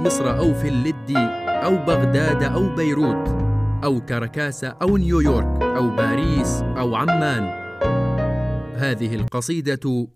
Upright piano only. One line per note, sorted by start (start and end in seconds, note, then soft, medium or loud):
0.00 1.92 F3 medium
0.00 1.93 B3 medium
0.00 1.56 D#4 medium
0.00 1.93 B4 medium
0.05 1.13 C#4 medium
0.05 1.20 C#5 loud
1.15 1.46 F4 medium
1.15 1.46 F5 loud
1.47 1.53 F5 medium
1.54 1.89 D#4 medium
1.54 1.92 D#5 medium
1.91 2.26 C#4 medium
1.91 2.25 C#5 medium
2.27 3.73 B3 medium
2.27 3.72 B4 medium
3.02 4.83 D#3 medium
3.02 4.84 C#4 medium
3.02 4.84 A#4 medium
5.25 5.77 F3 medium
5.25 5.61 B3 medium
5.25 5.78 D#4 medium
5.61 5.96 B3 medium
5.61 5.99 B4 medium
5.97 7.06 C#4 medium
5.97 7.12 C#5 loud
6.37 6.69 F3 soft
6.37 6.70 B3 soft
6.37 6.70 D#4 medium
7.08 7.85 F5 loud
7.12 7.81 F4 medium
7.81 8.91 D#3 medium
7.81 8.91 A#3 medium
7.81 8.17 C#5 loud
7.85 8.91 C#4 medium
8.18 9.28 D#5 medium
8.22 9.28 D#4 medium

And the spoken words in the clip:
مصر أو في اللد أو بغداد أو بيروت أو كركاس أو نيويورك أو باريس أو عمان. هذه القصيدة